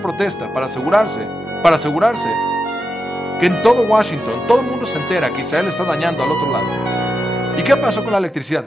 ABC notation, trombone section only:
X:1
M:4/4
L:1/8
Q:1/4=88
K:Gblyd
V:1 name="Trombone section" clef=bass
[D,B,]2 [D,B,]2 [D,B,]2 [D,B,]2 | [D,B,]4 [D,B,]2 [D,B,]2 | [E,G,]8 |]